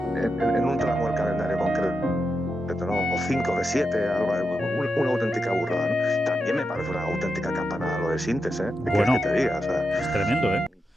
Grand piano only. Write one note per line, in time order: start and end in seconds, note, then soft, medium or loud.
0.00 0.82 C#2 medium
0.00 0.37 F3 soft
0.00 0.37 F#4 medium
0.00 0.41 F#5 loud
0.04 0.38 A#3 soft
0.04 0.38 C#4 medium
0.40 0.76 F3 soft
0.40 0.76 A#3 soft
0.40 0.76 C#4 medium
0.40 0.77 F4 medium
0.40 0.79 F5 loud
0.79 1.19 D#2 medium
0.79 0.88 D#5 medium
0.87 0.96 F5 medium
0.96 1.05 D#5 medium
1.05 1.14 F5 medium
1.13 1.23 D#5 medium
1.19 1.57 F#3 soft
1.19 1.57 C4 soft
1.19 1.32 F5 medium
1.31 1.41 D#5 medium
1.41 1.50 F5 medium
1.50 1.59 D#5 medium
1.58 2.00 F#3 soft
1.58 2.00 C4 soft
1.58 1.68 F5 medium
1.66 2.01 D#4 medium
1.66 2.03 D#5 loud
2.02 2.45 F1 medium
2.02 2.46 F2 medium
2.02 2.46 C4 medium
2.02 4.16 C5 medium
2.47 2.85 F3 soft
2.47 2.86 A3 soft
2.47 2.86 C4 soft
2.89 3.27 F3 soft
2.89 3.27 A3 soft
2.89 3.27 C4 soft
3.31 3.69 F3 soft
3.31 3.69 A3 soft
3.31 3.70 C4 soft
3.73 4.13 F3 soft
3.73 4.13 A3 soft
3.73 4.13 C4 soft
4.16 4.54 F3 soft
4.16 4.54 A3 soft
4.16 4.54 C4 soft
4.58 6.71 A#2 soft
4.96 5.54 F4 soft
5.33 5.91 A#3 soft
5.69 6.27 C#4 soft
6.05 6.62 F4 soft
6.40 6.75 A#3 soft
6.75 7.76 D#2 soft
7.09 7.65 F#3 soft
7.44 7.76 C4 soft
7.44 7.76 D#4 soft
7.79 8.83 D#2 medium
8.14 8.72 F3 soft
8.50 8.83 C4 soft
8.50 8.83 F4 soft
8.86 9.96 C#2 medium
9.22 9.83 F3 soft
9.60 9.95 C#4 soft
9.60 9.95 A#4 soft
9.99 10.67 D#2 medium
10.38 10.67 F#3 soft